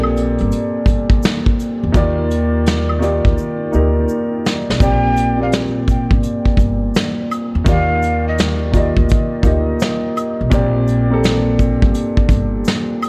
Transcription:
0.00 0.36 A#1 medium
0.00 1.97 A#2 loud
0.00 1.94 A#3 loud
0.00 4.77 A#3 medium
0.00 1.97 C4 medium
0.00 1.91 G4 medium
0.00 1.96 G4 medium
0.00 0.81 A4 loud
0.00 1.97 D5 loud
0.00 4.77 D5 medium
0.00 high woodblock medium
0.16 closed hi-hat medium
0.16 shaker soft
0.38 0.51 G1 medium
0.38 closed hi-hat soft
0.52 closed hi-hat medium
0.52 shaker medium
0.86 1.18 G1 medium
0.86 kick medium
0.86 closed hi-hat medium
0.86 shaker soft
1.10 kick loud
1.23 snare loud
1.23 closed hi-hat medium
1.23 shaker medium
1.46 kick medium
1.59 closed hi-hat medium
1.59 shaker medium
1.83 1.94 E2 medium
1.92 3.22 D#2 loud
1.92 2.83 D#3 medium
1.92 2.84 A#3 loud
1.92 4.78 D#4 medium
1.92 2.85 F4 loud
1.92 4.79 F4 medium
1.92 2.85 G4 medium
1.92 4.78 G4 medium
1.92 kick loud
1.92 closed hi-hat medium
1.92 shaker medium
1.97 2.86 D5 loud
2.31 closed hi-hat medium
2.31 shaker medium
2.66 snare loud
2.66 closed hi-hat medium
2.66 shaker medium
2.89 high woodblock medium
2.99 3.62 D#3 medium
2.99 3.63 A#3 medium
2.99 3.63 F4 medium
2.99 3.64 G4 medium
2.99 closed hi-hat medium
2.99 shaker medium
3.04 3.64 D5 loud
3.25 3.36 D2 medium
3.25 kick medium
3.38 shaker medium
3.71 4.05 D2 medium
3.71 4.63 A#3 medium
3.71 4.62 D#4 medium
3.71 4.63 F4 medium
3.71 4.64 G4 medium
3.71 shaker medium
3.75 4.64 A#4 medium
4.09 shaker medium
4.46 snare loud
4.46 shaker medium
4.70 4.80 B1 medium
4.70 snare medium
4.78 6.08 A#1 medium
4.78 5.24 A#2 medium
4.78 5.25 A#3 medium
4.78 5.25 C4 medium
4.78 5.26 G4 medium
4.78 kick loud
4.78 closed hi-hat medium
4.78 shaker medium
4.82 5.26 D5 loud
4.82 5.44 G5 loud
5.16 closed hi-hat medium
5.16 shaker soft
5.37 6.50 A#2 medium
5.37 6.51 A#3 medium
5.37 6.51 C4 medium
5.37 6.52 G4 medium
5.42 6.53 D5 medium
5.42 5.52 F5 medium
5.52 snare loud
5.52 closed hi-hat medium
5.52 shaker medium
5.88 6.10 G5 medium
5.88 kick medium
5.88 closed hi-hat medium
5.88 shaker soft
6.11 6.22 G1 medium
6.11 kick medium
6.23 closed hi-hat medium
6.23 shaker medium
6.45 kick medium
6.57 6.90 G1 medium
6.57 kick medium
6.57 closed hi-hat medium
6.57 shaker soft
6.95 snare loud
6.95 closed hi-hat medium
6.95 shaker medium
7.31 closed hi-hat medium
7.31 high woodblock medium
7.31 shaker medium
7.55 7.66 E2 medium
7.64 8.93 D#2 loud
7.64 8.55 D#3 medium
7.64 8.56 A#3 medium
7.64 8.56 F4 medium
7.64 8.57 G4 medium
7.64 kick loud
7.64 closed hi-hat medium
7.64 shaker medium
7.69 8.57 D5 loud
7.69 8.29 F5 loud
8.02 closed hi-hat medium
8.02 shaker soft
8.28 8.38 D#5 medium
8.38 snare loud
8.38 closed hi-hat medium
8.38 shaker medium
8.72 9.34 D#3 medium
8.72 9.35 A#3 medium
8.72 9.35 F4 medium
8.72 9.36 G4 medium
8.72 8.96 D5 medium
8.72 kick medium
8.72 closed hi-hat medium
8.72 shaker medium
8.76 9.36 D#5 medium
8.97 9.08 D2 medium
8.97 kick medium
9.09 kick loud
9.09 closed hi-hat medium
9.09 shaker medium
9.42 9.76 D2 loud
9.42 10.34 A#3 medium
9.42 10.33 D#4 medium
9.42 10.34 F4 medium
9.42 10.35 G4 medium
9.42 kick medium
9.42 closed hi-hat medium
9.42 shaker soft
9.46 10.35 D#5 medium
9.80 snare loud
9.80 closed hi-hat medium
9.80 shaker medium
10.17 closed hi-hat medium
10.17 high woodblock medium
10.17 shaker medium
10.41 10.51 B1 medium
10.50 11.79 A#1 loud
10.50 10.96 A#2 loud
10.50 10.97 A#3 medium
10.50 13.09 A#3 medium
10.50 10.97 C4 medium
10.50 13.09 D4 medium
10.50 13.09 G4 medium
10.50 10.97 G4 loud
10.50 kick loud
10.50 closed hi-hat medium
10.50 shaker medium
10.54 10.98 D5 loud
10.88 closed hi-hat medium
10.88 shaker medium
11.09 12.22 A#2 medium
11.09 12.23 A#3 medium
11.09 12.23 C4 medium
11.09 12.24 G4 medium
11.14 12.24 A4 loud
11.24 snare loud
11.24 closed hi-hat medium
11.24 shaker medium
11.59 kick medium
11.59 closed hi-hat medium
11.59 shaker soft
11.82 11.94 G1 medium
11.82 kick medium
11.94 closed hi-hat medium
11.94 shaker medium
12.17 kick medium
12.29 12.61 G1 medium
12.29 kick medium
12.29 closed hi-hat medium
12.29 shaker soft
12.65 snare loud
12.65 closed hi-hat medium
12.65 shaker medium
13.02 closed hi-hat medium
13.02 high woodblock medium
13.02 shaker soft

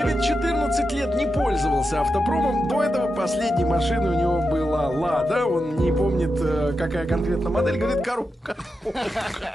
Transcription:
0.00 0.90 F5 loud
0.04 0.94 G#1 loud
0.04 1.34 A#3 medium
0.04 1.35 C4 medium
0.04 1.34 G4 medium
0.04 1.35 G#4 medium
0.89 1.19 C2 loud
0.89 0.96 D5 medium
0.94 1.38 D#5 loud
1.18 1.36 G#1 medium
1.36 2.08 G#1 medium
1.36 1.85 G5 loud
1.83 2.73 G#5 loud
2.06 2.39 D#2 medium
2.25 3.23 G3 medium
2.25 3.23 A#3 medium
2.25 3.24 C4 medium
2.25 3.24 A#4 medium
2.37 2.67 G#1 loud
2.71 3.42 D#5 loud
3.40 4.49 F5 loud
3.57 4.86 B1 loud
3.57 4.87 D#3 medium
3.57 4.87 B3 medium
3.57 4.88 C#4 medium
3.57 4.88 A#4 medium
4.47 4.91 D#5 loud
4.91 5.37 D#5 medium
5.35 6.67 B4 medium
5.78 7.06 B1 loud
5.78 6.76 D#3 medium
5.78 6.77 B3 medium
5.78 6.77 C#4 medium
5.78 5.87 A4 medium
5.87 6.81 B4 medium
7.10 7.56 F#1 loud
7.10 8.04 F#3 medium
7.10 8.04 A#3 medium
7.10 8.04 F4 medium
7.10 8.04 G#4 medium
7.55 7.81 F#2 medium
7.55 7.67 C5 medium
7.80 7.98 F#1 loud
7.80 8.01 C#5 medium
8.00 8.04 F5 loud

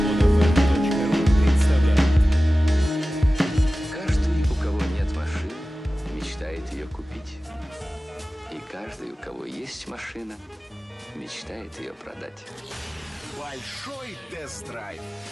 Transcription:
0.00 1.28 G#3 medium
0.00 0.56 C#4 medium
0.00 1.29 D#4 medium
0.00 0.21 G#4 medium
0.00 1.28 G#4 medium
0.21 0.52 D#2 medium
0.21 0.32 G#4 medium
0.21 kick medium
0.21 ride medium
0.42 snare soft
0.56 0.73 C#2 medium
0.56 0.74 C#4 medium
0.56 snare loud
0.56 ride medium
0.75 0.90 C#4 medium
0.75 ride soft
0.91 1.09 E4 medium
0.91 ride medium
1.12 snare soft
1.26 2.35 C#2 medium
1.26 12.58 D#4 medium
1.26 kick loud
1.26 ride medium
1.47 snare soft
1.61 ride medium
1.97 snare loud
1.97 ride medium
2.17 kick medium
2.32 2.70 D#2 medium
2.32 ride medium
2.68 2.85 C#2 medium
2.68 ride medium
3.03 ride medium
3.23 kick medium
3.38 snare loud
3.38 ride medium
3.58 kick medium
3.74 ride medium
4.08 5.16 C#2 medium
4.08 kick medium
4.08 ride medium
4.44 kick medium
4.44 open hi-hat medium
4.79 snare loud
4.79 ride medium
4.99 kick medium
5.14 5.46 D#2 medium
5.14 ride medium
5.35 snare soft
5.50 ride medium
5.85 6.22 G#1 medium
5.85 kick medium
5.85 ride medium
6.06 snare soft
6.20 6.88 B1 medium
6.20 snare loud
6.20 ride medium
6.40 ride soft
6.56 ride medium
6.77 snare soft
6.91 7.99 C#2 medium
6.91 kick loud
6.91 ride medium
7.12 snare soft
7.27 ride medium
7.62 snare loud
7.62 ride medium
7.81 kick medium
7.97 8.34 D#2 medium
7.97 ride medium
8.33 8.50 C#2 medium
8.33 ride medium
8.68 ride medium
8.87 kick medium
9.03 snare loud
9.03 ride medium
9.22 kick medium
9.38 snare medium
9.38 ride medium
9.48 snare medium
9.48 ride medium
9.58 snare medium
9.58 ride medium
9.66 snare medium
9.66 ride medium
9.74 10.82 C#2 medium
9.74 kick loud
9.74 ride medium
10.09 kick medium
10.09 open hi-hat medium
10.45 snare loud
10.45 ride medium
10.64 kick medium
10.80 11.11 D#2 medium
10.80 ride medium
11.01 snare soft
11.15 ride medium
11.50 11.82 D#2 medium
11.50 kick medium
11.50 ride medium
11.71 snare soft
11.85 snare loud
11.85 ride medium
12.05 ride soft
12.20 ride medium
12.41 snare soft

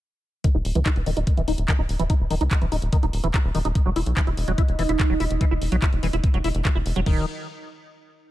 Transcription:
0.44 0.49 D#3 medium
0.44 kick loud
0.44 closed hi-hat medium
0.55 0.62 D#1 medium
0.55 0.57 D#4 medium
0.65 0.72 D#1 loud
0.65 open hi-hat loud
0.75 0.83 C#2 medium
0.75 0.80 E3 medium
0.75 closed hi-hat medium
0.86 0.90 D#4 medium
0.86 kick loud
0.86 clap loud
0.86 closed hi-hat medium
0.96 1.03 D#1 medium
0.96 closed hi-hat soft
1.06 1.14 D#1 loud
1.06 1.11 D#3 medium
1.06 open hi-hat medium
1.17 1.24 D#1 medium
1.17 1.19 D#4 medium
1.17 closed hi-hat medium
1.27 kick loud
1.27 closed hi-hat medium
1.37 1.45 D#1 medium
1.37 1.42 E3 medium
1.37 closed hi-hat soft
1.48 1.55 D#1 loud
1.48 1.52 D#4 medium
1.48 open hi-hat loud
1.58 1.65 D#1 loud
1.58 closed hi-hat medium
1.68 1.73 D#3 medium
1.68 kick loud
1.68 clap loud
1.68 closed hi-hat medium
1.79 1.86 D#1 medium
1.79 1.81 D#4 medium
1.89 1.96 D#1 loud
1.89 open hi-hat medium
1.99 2.07 D#1 medium
1.99 2.04 E3 medium
1.99 closed hi-hat medium
2.10 2.14 D#4 medium
2.10 kick loud
2.10 closed hi-hat medium
2.20 2.27 D#1 medium
2.30 2.38 D#1 loud
2.30 2.35 D#3 medium
2.30 open hi-hat loud
2.41 2.48 C#2 medium
2.41 2.43 D#4 medium
2.41 closed hi-hat medium
2.51 kick loud
2.51 clap loud
2.51 closed hi-hat medium
2.62 2.69 D#1 medium
2.62 2.66 E3 medium
2.62 closed hi-hat soft
2.72 2.79 D#1 loud
2.72 2.76 D#4 medium
2.72 open hi-hat loud
2.82 2.90 D#1 medium
2.82 closed hi-hat medium
2.93 2.97 D#3 medium
2.93 kick loud
2.93 closed hi-hat medium
3.03 3.10 D#1 medium
3.03 3.05 D#4 medium
3.03 closed hi-hat soft
3.13 3.21 D#1 medium
3.13 open hi-hat loud
3.24 3.31 D#1 medium
3.24 3.28 E3 medium
3.24 closed hi-hat medium
3.34 3.38 D#4 medium
3.34 kick loud
3.34 clap loud
3.34 closed hi-hat medium
3.44 3.52 D#1 medium
3.55 3.62 D#1 loud
3.55 3.59 D#3 medium
3.55 open hi-hat loud
3.65 3.72 D#1 medium
3.65 3.68 D#4 medium
3.65 closed hi-hat soft
3.75 7.11 D#4 medium
3.75 7.11 D#5 medium
3.75 kick loud
3.75 closed hi-hat medium
3.86 3.93 E1 medium
3.86 3.90 F#3 medium
3.96 4.03 E1 loud
3.96 4.00 E4 medium
3.96 open hi-hat loud
4.06 4.14 B1 medium
4.06 closed hi-hat medium
4.17 4.21 E3 medium
4.17 kick loud
4.17 clap loud
4.17 closed hi-hat medium
4.27 4.34 E1 medium
4.27 4.30 E4 medium
4.27 closed hi-hat soft
4.37 4.45 E1 loud
4.37 open hi-hat loud
4.48 4.55 E1 medium
4.48 4.52 F#3 medium
4.48 closed hi-hat medium
4.58 4.62 E4 medium
4.58 kick loud
4.58 closed hi-hat medium
4.68 4.76 E1 medium
4.68 closed hi-hat soft
4.79 4.86 E1 loud
4.79 4.83 E3 medium
4.79 open hi-hat loud
4.89 4.96 E1 medium
4.89 4.92 E4 medium
4.89 closed hi-hat medium
4.99 kick loud
4.99 clap loud
4.99 closed hi-hat medium
5.10 5.17 E1 medium
5.10 5.14 F#3 medium
5.20 5.28 E1 loud
5.20 5.24 E4 medium
5.20 open hi-hat medium
5.31 5.38 E1 medium
5.31 closed hi-hat medium
5.41 5.45 E3 medium
5.41 kick loud
5.41 closed hi-hat medium
5.51 5.59 E1 medium
5.51 5.54 E4 medium
5.62 5.69 E1 medium
5.62 open hi-hat loud
5.72 5.79 B1 medium
5.72 5.76 F#3 medium
5.72 closed hi-hat medium
5.82 5.87 E4 medium
5.82 kick loud
5.82 clap loud
5.82 closed hi-hat medium
5.93 6.00 E1 medium
5.93 closed hi-hat soft
6.03 6.10 E1 loud
6.03 6.07 E3 medium
6.03 open hi-hat loud
6.13 6.21 E1 medium
6.13 6.16 E4 medium
6.13 closed hi-hat medium
6.24 kick loud
6.24 closed hi-hat medium
6.34 6.41 E1 medium
6.34 6.38 F#3 medium
6.34 closed hi-hat soft
6.44 6.52 E1 loud
6.44 6.49 E4 medium
6.44 open hi-hat loud
6.55 6.62 E1 loud
6.55 closed hi-hat soft
6.65 6.69 E3 medium
6.65 kick loud
6.65 clap loud
6.65 closed hi-hat medium
6.75 6.83 E1 medium
6.75 6.78 E4 medium
6.86 6.93 E1 loud
6.86 open hi-hat loud
6.96 7.03 E1 medium
6.96 7.00 F#3 medium
6.96 closed hi-hat soft
7.06 7.26 D#1 loud
7.06 7.26 D#3 loud
7.06 kick loud
7.06 crash medium

